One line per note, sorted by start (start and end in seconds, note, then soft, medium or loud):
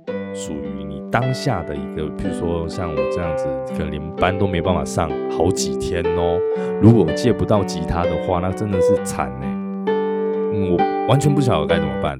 0.07 3.16 G2 medium
0.07 1.18 B4 medium
0.65 1.73 G3 soft
1.22 2.72 D3 soft
1.22 2.19 E5 medium
1.75 3.21 G3 soft
2.24 3.21 B3 medium
2.24 2.94 D5 medium
2.73 3.21 G4 medium
2.97 4.13 C5 medium
3.22 6.01 C3 medium
3.69 4.63 G3 medium
4.17 5.57 C4 medium
4.17 5.07 A4 medium
4.64 5.55 G3 medium
5.10 6.04 E4 medium
5.10 6.00 G4 medium
5.56 6.04 G3 medium
6.04 8.93 D3 medium
6.04 7.03 A4 loud
6.55 7.54 F#3 medium
7.08 8.50 D4 medium
7.08 8.00 D5 loud
7.56 8.97 F#3 medium
8.03 8.97 D#4 medium
8.03 8.71 C5 loud
8.50 8.97 F#4 medium
8.72 9.83 B4 loud
8.96 11.65 G2 medium
9.42 10.32 G3 medium
9.87 11.24 D3 medium
9.87 10.75 A4 loud
10.33 11.22 G3 medium
10.78 11.70 D4 medium
10.78 11.66 G4 loud
11.24 11.69 G3 medium
11.69 12.09 G2 medium
11.69 12.09 B4 loud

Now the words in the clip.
属于你当下的一个，譬如说像我这样子，可能连班都没办法上好几天哦。如果借不到吉他的话，那真的是惨呢。嗯，我完全不晓得该怎么办。